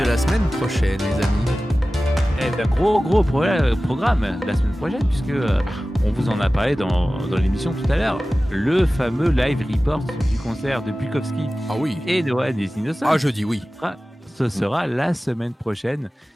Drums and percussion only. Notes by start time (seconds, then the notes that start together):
0.05 open hi-hat
0.17 closed hi-hat
0.28 kick, clap, closed hi-hat
0.40 closed hi-hat
0.52 open hi-hat, high conga
0.64 cross-stick, closed hi-hat
0.76 kick, closed hi-hat
0.88 closed hi-hat
0.99 open hi-hat
1.11 closed hi-hat, high conga
1.23 kick, clap, closed hi-hat
1.35 closed hi-hat, mid tom
1.47 open hi-hat
1.59 closed hi-hat
1.70 kick, closed hi-hat
1.82 cross-stick, closed hi-hat, high conga
1.94 open hi-hat
2.06 closed hi-hat
2.17 kick, clap, closed hi-hat
2.29 closed hi-hat
2.41 open hi-hat, mid tom, high conga
2.53 cross-stick, closed hi-hat
2.65 kick
2.77 cross-stick
3.00 high conga
3.12 kick
3.24 mid tom
3.59 kick
3.71 high conga
4.06 kick
4.30 high conga
4.42 cross-stick
4.54 kick
4.89 high conga
5.01 kick
5.13 mid tom
5.48 kick
5.60 cross-stick, high conga
5.95 kick
6.19 mid tom, high conga
6.31 cross-stick
6.43 kick
6.55 cross-stick
6.78 high conga
6.90 kick
7.02 mid tom
7.37 kick
7.49 high conga
7.84 kick
8.08 high conga
8.20 cross-stick
8.32 kick
8.67 high conga
8.79 kick
8.91 mid tom
9.26 kick
9.38 cross-stick, high conga
9.50 mid tom
9.73 kick
9.97 mid tom, high conga
10.09 cross-stick
10.20 kick, crash